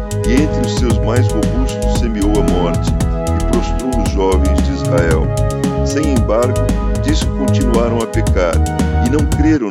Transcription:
Already playing: G#3 G#4 B4 D#5
0.11 G#1, closed hi-hat
0.24 G#1, closed hi-hat
0.37 G#1, snare, closed hi-hat
0.51 G#1
0.64 closed hi-hat, mid tom
0.77 G#1, kick, closed hi-hat
0.90 G#1, kick, closed hi-hat
1.03 mid tom
1.16 G#2, closed hi-hat
1.29 G#1, closed hi-hat
1.43 G#1, snare, closed hi-hat
1.56 G#1
1.69 closed hi-hat, mid tom
1.82 G#1, closed hi-hat
1.95 E1 E3 B3 E5, kick, closed hi-hat
2.22 E1, closed hi-hat
2.35 E1, closed hi-hat
2.48 E1, snare, closed hi-hat
2.61 E1
2.74 kick, closed hi-hat, mid tom
2.87 E1, kick, closed hi-hat
3.00 E1, kick, closed hi-hat
3.27 E2, closed hi-hat
3.40 E1, closed hi-hat
3.53 E1, snare, closed hi-hat
3.66 E1
3.79 closed hi-hat
3.93 E1, closed hi-hat
4.06 C#2 C#3 C#4 D#5, kick, closed hi-hat
4.32 C#2, closed hi-hat
4.45 C#2, closed hi-hat
4.58 C#2, snare, closed hi-hat
4.72 C#2
4.85 closed hi-hat, mid tom
4.98 C#2, kick, closed hi-hat
5.11 C#2, kick, closed hi-hat
5.24 mid tom
5.37 G#1, closed hi-hat
5.50 C#2, closed hi-hat
5.64 C#2, snare, closed hi-hat
5.77 C#2
5.90 closed hi-hat, mid tom
6.03 C#2, closed hi-hat
6.16 G#1 G#3 B4, kick, closed hi-hat
6.43 G#1, closed hi-hat
6.56 G#1, closed hi-hat
6.69 G#1, snare, closed hi-hat
6.82 G#1
6.95 kick, closed hi-hat, mid tom
7.08 G#1, kick, closed hi-hat
7.21 G#1, kick, closed hi-hat
7.48 G#2, closed hi-hat
7.61 G#1, closed hi-hat
7.74 G#1, snare, closed hi-hat
7.88 G#1
8.00 closed hi-hat
8.14 G#1, closed hi-hat
8.27 D#2 D#3 D#4 A#4 F#5, kick, closed hi-hat
8.53 D#2, closed hi-hat
8.66 D#2, closed hi-hat
8.79 D#2, snare, closed hi-hat
8.93 D#2
9.06 kick, closed hi-hat, mid tom
9.19 D#2, kick, closed hi-hat
9.32 D#2, kick, closed hi-hat
9.45 mid tom

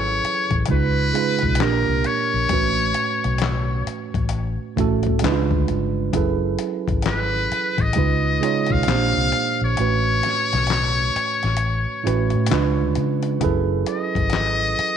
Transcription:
Already playing: G#1 F#3 C#4 E4 G#4 A4 B4 C#5
0.24 muted fingered electric bass stroke, closed hi-hat
0.51 A1, kick, closed hi-hat
0.66 C#2 C#3 G#3, kick, closed hi-hat
0.70 D#4 F4 B4
1.14 C#3 G#3 D#4 F4 B4, closed hi-hat
1.39 closed hi-hat
1.43 B1, kick
1.55 A#2, closed hi-hat
1.59 A#1 A#3 D4 G4 A#4, snare, clap
1.88 C2
2.04 C#5, closed hi-hat
2.34 A#1
2.49 A1 A2 A3 C#4 F#4 B4, kick, closed hi-hat
2.94 closed hi-hat
3.24 B1, closed hi-hat
3.38 snare, closed hi-hat
3.43 clap
3.87 muted fingered electric bass stroke, closed hi-hat
4.14 A1, kick, closed hi-hat
4.29 closed hi-hat
4.77 A1 A2 A3 C#4 F#4 A4, kick, closed hi-hat
5.03 kick, closed hi-hat
5.07 A2
5.19 C#3 G#3, closed hi-hat
5.23 C#2 D4 E4 B4, snare, clap
5.31 F4
5.51 D2, kick
5.68 G1, closed hi-hat
6.13 F#1 F#3 C#4 E4 G#4 A4, kick, closed hi-hat
6.17 B4
6.59 closed hi-hat
6.88 G#1, kick, closed hi-hat
7.02 snare, closed hi-hat
7.07 B4, clap
7.51 muted fingered electric bass stroke, closed hi-hat
7.78 A1 D#5, kick, closed hi-hat
7.93 C#2 C#3 G#3 D#4, kick, closed hi-hat
7.98 F4 B4
8.41 C#3 G#3 D#4 F4 C#5, closed hi-hat
8.66 kick, closed hi-hat
8.71 B1 F5
8.83 A#2, closed hi-hat
8.87 A#1 A#3 C4 G4 C5, snare, clap
8.95 D4
9.16 C2
9.32 closed hi-hat
9.61 A#1 C#5
9.77 A1 A2 A3 C#4 F#4, closed hi-hat
9.81 B4
10.23 snare, closed hi-hat
10.53 B1, snare, closed hi-hat
10.67 snare, closed hi-hat
10.71 clap
11.16 muted fingered electric bass stroke, closed hi-hat
11.43 A1, snare, closed hi-hat
11.57 closed hi-hat
12.04 A1 A2 A3 C#4 F#4 B4, closed hi-hat
12.30 closed hi-hat
12.34 A2
12.46 C#3 G#3, closed hi-hat
12.51 C#2 D4 F4 B4, snare, clap
12.80 D2
12.95 C#3, closed hi-hat
13.23 closed hi-hat
13.40 F#1 F#3 C#4 E4 G#4 A4 B4, kick, closed hi-hat
13.86 D#5, closed hi-hat
14.15 G#1, kick, closed hi-hat
14.30 snare, closed hi-hat
14.34 clap
14.79 muted fingered electric bass stroke, closed hi-hat

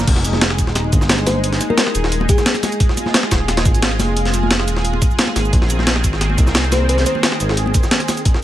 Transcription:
0.07 F1 G#3 D#4 G#4, kick, closed hi-hat, crash
0.16 snare
0.24 closed hi-hat, muted conga, shaker
0.33 snare, high conga
0.41 snare, closed hi-hat
0.50 snare
0.58 D#1, kick, closed hi-hat, shaker
0.67 snare
0.75 snare, closed hi-hat
0.84 high conga
0.92 G1, kick, closed hi-hat, shaker
1.01 snare, shaker
1.09 snare, closed hi-hat
1.18 snare, closed hi-hat
1.27 C5, snare, closed hi-hat, open hi-hat, high conga, shaker
1.44 closed hi-hat
1.53 snare, closed hi-hat
1.61 closed hi-hat, muted conga, shaker
1.70 A#4, high conga
1.78 snare, closed hi-hat
1.87 snare
1.95 D#1, closed hi-hat, shaker
2.04 snare
2.12 closed hi-hat
2.20 muted conga, high conga
2.29 G#4, kick, closed hi-hat, shaker
2.38 snare, shaker
2.46 snare, closed hi-hat
2.54 snare, closed hi-hat, muted conga
2.63 snare, open hi-hat, muted conga, high conga, shaker
2.72 closed hi-hat, shaker
2.80 F4, kick, closed hi-hat
2.89 snare
2.97 closed hi-hat, muted conga, shaker
3.06 snare, high conga
3.14 snare, closed hi-hat
3.23 snare
3.31 D#1, kick, snare, closed hi-hat, shaker
3.48 snare, closed hi-hat
3.57 snare, closed hi-hat, high conga
3.65 G#1, kick, closed hi-hat, shaker
3.74 closed hi-hat, shaker
3.82 snare, closed hi-hat
3.91 snare, closed hi-hat
3.99 F1, snare, closed hi-hat, open hi-hat, high conga, shaker
4.17 closed hi-hat
4.25 snare, closed hi-hat
4.33 closed hi-hat, muted conga, shaker
4.43 high conga
4.51 snare, closed hi-hat
4.60 snare
4.68 D#1, closed hi-hat, shaker
4.77 snare
4.85 closed hi-hat
4.93 muted conga, high conga
5.02 kick, closed hi-hat, shaker
5.11 shaker
5.19 snare, closed hi-hat
5.27 snare, muted conga
5.36 G#1, snare, closed hi-hat, open hi-hat, muted conga, high conga, shaker
5.45 shaker
5.53 A#1 D#3 C4, kick, closed hi-hat
5.62 snare
5.69 closed hi-hat, muted conga, shaker
5.79 snare, high conga
5.87 snare, closed hi-hat
5.96 snare
6.04 G#1, kick, closed hi-hat, shaker
6.13 snare
6.21 snare, closed hi-hat
6.30 high conga
6.38 C2, kick, closed hi-hat, shaker
6.47 snare, shaker
6.55 snare, closed hi-hat
6.64 snare, closed hi-hat
6.72 C5, snare, closed hi-hat, open hi-hat, high conga, shaker
6.89 C5, closed hi-hat
6.98 snare, closed hi-hat
7.06 C5, closed hi-hat, muted conga, shaker
7.15 high conga
7.23 snare, closed hi-hat
7.32 snare
7.40 G#1, closed hi-hat, shaker
7.49 snare
7.57 closed hi-hat
7.66 muted conga, high conga
7.74 kick, closed hi-hat, shaker
7.83 snare, shaker
7.91 snare, closed hi-hat
8.00 snare, closed hi-hat, muted conga
8.08 snare, open hi-hat, muted conga, high conga, shaker
8.17 closed hi-hat, shaker
8.25 F3 D4 A#4, kick, closed hi-hat
8.34 snare

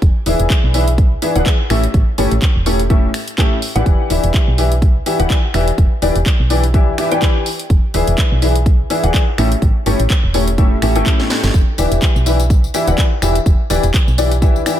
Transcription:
0.02 E1, kick, closed hi-hat
0.26 D1 E3 D4 E4 G#4 B4 E5, open hi-hat
0.40 E1, closed hi-hat
0.50 kick, clap, closed hi-hat
0.64 B1
0.74 E3 D4 E4 G#4 B4 E5, open hi-hat
0.88 closed hi-hat
0.98 kick, closed hi-hat
1.22 E3 D4 E4 G#4 B4 E5, open hi-hat
1.36 D1 E3 D4 E4 G#4 B4 F#5, closed hi-hat
1.46 kick, clap, closed hi-hat
1.70 A1 A2 C#4 E4 G4 A4 E5, finger snap, open hi-hat
1.84 closed hi-hat
1.94 A1, kick, closed hi-hat
2.18 G1 A2 C#4 E4 G4 A4 C#5, open hi-hat
2.31 A1, closed hi-hat
2.42 kick, clap, closed hi-hat
2.56 E1
2.66 A2 C#4 E4 G4 A4 C#5, open hi-hat
2.80 closed hi-hat
2.90 A2 C#4 E4 G4 A4 E5, kick, closed hi-hat
3.14 finger snap, open hi-hat
3.28 closed hi-hat
3.38 A2 C#4 E4 G4 A4 E5, kick, clap, closed hi-hat
3.62 open hi-hat
3.76 A1 E3 D4 E4 G4 B4 F#5, closed hi-hat
3.86 E1, kick, closed hi-hat
4.10 D1 E3 D4 E4 G4 B4 E5, open hi-hat
4.24 E1, closed hi-hat
4.34 kick, clap, closed hi-hat
4.48 B1
4.58 E3 D4 E4 G4 B4 E5, open hi-hat
4.72 closed hi-hat
4.82 kick, closed hi-hat
5.06 E3 D4 E4 G4 B4 E5, open hi-hat
5.20 D1 E3 D4 E4 G4 B4 F#5, closed hi-hat
5.30 kick, clap, closed hi-hat
5.54 E1 E3 D4 E4 G4 B4 E5, finger snap, open hi-hat
5.68 closed hi-hat
5.78 E1, kick, closed hi-hat
6.02 D1 E3 D4 E4 G4 B4 D5, open hi-hat
6.16 E1, closed hi-hat
6.26 kick, clap, closed hi-hat
6.40 B1
6.50 E3 D4 E4 G4 B4 D5, open hi-hat
6.64 closed hi-hat
6.74 E3 D4 E4 G4 B4 E5, kick, closed hi-hat
6.98 E3 D4 E4 G4 B4 E5, finger snap, open hi-hat
7.12 E3 D4 E4 G4 B4 G5, closed hi-hat
7.22 kick, clap, closed hi-hat
7.46 open hi-hat
7.60 closed hi-hat
7.70 E1, kick, closed hi-hat
7.94 D1 E3 D4 E4 G#4 B4 E5, open hi-hat
8.07 E1, closed hi-hat
8.18 kick, clap, closed hi-hat
8.32 B1
8.42 E3 D4 E4 G#4 B4 E5, open hi-hat
8.56 closed hi-hat
8.66 kick, closed hi-hat
8.90 E3 D4 E4 G#4 B4 E5, open hi-hat
9.04 D1 E3 D4 E4 G#4 B4 F#5, closed hi-hat
9.14 kick, clap, closed hi-hat
9.38 A1 A2 C#4 E4 G4 A4 E5, finger snap, open hi-hat
9.52 closed hi-hat
9.62 A1, kick, closed hi-hat
9.86 G1 A2 C#4 E4 G4 A4 C#5, open hi-hat
10.00 A1, closed hi-hat
10.10 kick, clap, closed hi-hat
10.24 E1
10.34 A2 C#4 E4 G4 A4 C#5, open hi-hat
10.48 closed hi-hat
10.58 A2 C#4 E4 G4 A4 E5, kick, closed hi-hat
10.82 A1 A2 C#4 E4 G4 A4 E5, finger snap, open hi-hat
10.96 G1 A2 C#4 E4 G4 A4 G5, closed hi-hat
11.06 kick, clap, closed hi-hat
11.20 snare
11.30 snare, open hi-hat
11.44 G1, snare, closed hi-hat
11.54 E1, kick, closed hi-hat, tambourine
11.78 D1 E3 D4 E4 G4 B4 E5, open hi-hat, tambourine
11.92 E1, closed hi-hat, tambourine
12.02 kick, clap, closed hi-hat, tambourine
12.16 B1, tambourine
12.26 E3 D4 E4 G4 B4 E5, open hi-hat, tambourine
12.40 closed hi-hat, tambourine
12.50 kick, closed hi-hat, tambourine
12.64 tambourine
12.74 E3 D4 E4 G4 B4 E5, open hi-hat, tambourine
12.88 D1 E3 D4 E4 G4 B4 F#5, closed hi-hat, tambourine
12.98 kick, clap, closed hi-hat, tambourine
13.22 E1 E3 D4 E4 G4 B4 E5, finger snap, open hi-hat, tambourine
13.35 closed hi-hat, tambourine
13.46 E1, kick, closed hi-hat, tambourine
13.70 D1 E3 D4 E4 G4 B4 D5, open hi-hat, tambourine
13.83 E1, closed hi-hat, tambourine
13.94 kick, clap, closed hi-hat, tambourine
14.07 B1, tambourine
14.18 E3 D4 E4 G4 B4 D5, open hi-hat, tambourine
14.32 closed hi-hat, tambourine
14.42 E3 D4 E4 G4 B4 E5, kick, closed hi-hat, tambourine
14.56 tambourine
14.66 E3 D4 E4 G4 B4 E5, finger snap, open hi-hat, tambourine

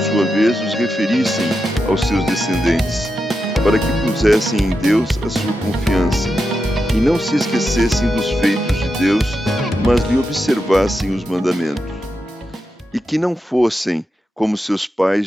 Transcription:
Already playing: G#2 D#3 G3 A#3 D#4 G4 A#4 C#5
0.49 D#5
0.74 C#5
1.13 A#4
1.25 C#5, snare
1.38 snare
1.51 snare
1.64 snare
1.75 G#1 B2 G#3 A#3 B3 D#4 G#4 A#4, kick, closed hi-hat
1.90 muted clean electric guitar stroke
2.02 B3 G#5, kick, closed hi-hat
2.15 G#1 G5
2.28 G#5, snare, closed hi-hat, tambourine
2.41 A#3
2.53 A#1, muted clean electric guitar stroke, closed hi-hat
2.66 C#4 E5
2.79 A#1 B3 D#5, kick, closed hi-hat
3.05 muted clean electric guitar stroke, closed hi-hat
3.18 A#3
3.30 snare, closed hi-hat, tambourine
3.43 G#3
3.55 G#1 C#3 E3 A#3 C#4 E4 A#4 C#5, muted clean electric guitar stroke, kick, open hi-hat
3.69 A#3
3.82 G#1 A#3, closed hi-hat
3.95 muted clean electric guitar stroke
4.08 C#4, closed hi-hat
4.20 G#1
4.33 snare, closed hi-hat, tambourine
4.46 A#3
4.58 F#1, muted clean electric guitar stroke, kick, closed hi-hat
4.72 D#4
4.84 E2 C#4, closed hi-hat
5.10 muted clean electric guitar stroke, kick, closed hi-hat
5.23 A#3
5.35 G#2, snare, closed hi-hat, tambourine
5.48 G#3
5.61 F#2, muted clean electric guitar stroke, open hi-hat
5.74 G1 A#3
5.86 G#1 A#2 D#3 G3 D#4 F#4 G4 A#5, kick, closed hi-hat
5.94 G4
6.00 muted clean electric guitar stroke
6.12 C#4 A#4, kick, closed hi-hat
6.25 G#1 B4
6.38 snare, closed hi-hat, tambourine
6.51 A#3
6.64 G1, muted clean electric guitar stroke, closed hi-hat
6.77 D#4 B4
6.89 G1 C#4 A#4, kick, closed hi-hat
7.15 muted clean electric guitar stroke, closed hi-hat
7.28 A#3
7.41 snare, closed hi-hat, tambourine
7.54 G3
7.66 G1 B4, muted clean electric guitar stroke, open hi-hat
7.79 A#3
7.91 G#1 G#3 B3 D#4 G#4 B4, kick, closed hi-hat
8.05 muted clean electric guitar stroke
8.18 B3, closed hi-hat
8.31 G#1
8.43 snare, closed hi-hat, tambourine
8.56 G#3
8.69 B1, muted clean electric guitar stroke, kick, closed hi-hat
8.82 C#4
8.95 G#1 B3, closed hi-hat
9.21 muted clean electric guitar stroke, kick, closed hi-hat
9.33 C#4
9.46 G#2 G#3 B3 D#4 G#4 C#5, snare
9.59 B3, high tom
9.72 G#1, muted clean electric guitar stroke, mid tom
9.85 G1 G#3, floor tom
9.96 G#1 B2 G#3 B3 D#4 G#4 A#4, kick, crash
10.23 muted clean electric guitar stroke, closed hi-hat
10.36 G#1 B3
10.49 A#3, snare, closed hi-hat
10.74 A#1, muted clean electric guitar stroke, closed hi-hat
10.87 G#3
11.00 A#1 F#3, kick, closed hi-hat
11.13 muted clean electric guitar stroke
11.26 closed hi-hat
11.39 G#3
11.51 muted clean electric guitar stroke, snare, closed hi-hat
11.75 G#1 C#3 E3 A#3 C#4 E4 A#4, kick, closed hi-hat
11.90 G#3
12.02 G#1 A#3, closed hi-hat
12.28 muted clean electric guitar stroke, closed hi-hat
12.41 G#1 C#4
12.54 A#3, snare, closed hi-hat
12.79 F#1 C#5, muted clean electric guitar stroke, kick, closed hi-hat
12.92 G#3
13.05 E2 F#3 E5, closed hi-hat
13.18 muted clean electric guitar stroke
13.30 G#5, closed hi-hat
13.44 G#3
13.56 G#2 A#5, muted clean electric guitar stroke, snare
13.69 snare
13.82 F#2 A#3 B5, snare
13.95 G1 G#3, snare

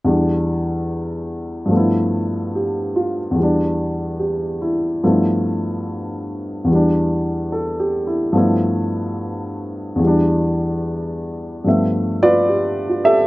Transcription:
0.04 E2 E3 G3 D4
1.65 G2 F3
1.71 A3 B3
1.77 E4
2.55 G4
2.96 F4
3.31 E2
3.35 E3 G3
3.43 D4
4.19 G4
4.62 E4
5.03 G2 F3 A3 B3 E4
6.64 E2 E3
6.72 G3 D4
7.52 A4
7.79 G4
8.07 E4
8.32 G2 F3 A3 B3
8.37 E4
9.96 E2 E3
10.03 G3 D4
11.64 G2 F3 A3 B3
11.68 E5
12.23 F4 B4 D5
12.49 G4
12.89 F4
13.04 G4 A4 E5

